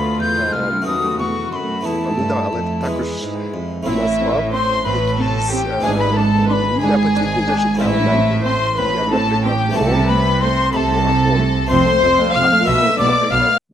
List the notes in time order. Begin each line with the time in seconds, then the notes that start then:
Already playing: D2 A3 B3 F4 B5
0.19 E2 G6
0.52 C2 F6
0.82 D#2 A3 B3 F#4
0.86 D#2 A3 F#4 B5 D#6
1.19 E2 C#6
1.52 F#2 C6
1.56 B5
1.81 A3 B3 E4
1.85 E2 A3 E4 A5 B5
2.18 G2
2.52 F2
2.82 G#3 B3 E4
2.86 E2 G#3 E4 B5
3.20 G#2
3.53 F2
3.83 A1 A3 C4 E4 E5 F5
3.87 A2 E5
4.20 C4
4.52 C4 C5 C6
4.85 A1 A2 C4 B4 B5
5.18 C4 A4 A5 B5
5.50 C4 G4 G5
5.80 G#1 G#2 B3 D4 E4 G#4 G#5
5.84 G#2 D4
5.99 B4 B5
6.15 D4 A4 A5
6.48 D4 B4 B5 C6
6.53 B5
6.80 G#1 G#2 D4 G#4 G#5
7.15 D4
7.47 D4
7.75 A3 C4 E4 F5
7.80 A1 A2 C4 E5
8.13 C4
8.45 C4 C5 C6
8.77 A1 A2 C4 B4 B5
9.10 C4 A4 A5
9.43 C4 G4 G5
9.71 A3 C4 E4
9.75 C2 C3 A3 A4 A5
10.09 A3 B4 B5
10.41 A3 C5 C6
10.73 C2 C3 A3 A4 A5 B5
11.07 A3
11.38 A3
11.67 F2 A3 C4 F4 C6
11.71 F1 F2 C5
11.87 A3
12.03 F1 F2 C4
12.19 A3
12.34 F1 F2 C4 F5 F6
12.51 A3
12.63 B2 A3 B3 F4 E5 E6
12.67 B1 B2 B3 E6
12.84 A3
12.98 B1 B2 B3 D5 D6
13.16 A3
13.31 B1 B2 B3 F5 F6
13.49 A3